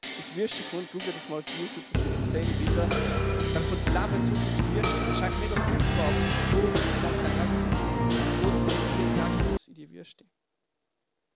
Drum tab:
CC |----------------|----------------|----------------|x---------------|
HH |x---x---x---x---|o---o---o---o---|o---o---o---o---|----o---o---o---|
SD |----------------|--------r-------|--------r-------|--------o-------|
T1 |----------------|----------------|--------------o-|----------------|
FT |----------------|----------------|---------------o|----------------|
BD |----------------|o-----o---------|o-----o---------|o-----o---------|

CC |----------------|
HH |o---o---o---o---|
SD |---o----o-------|
T1 |----------------|
FT |----------------|
BD |o-----o-------o-|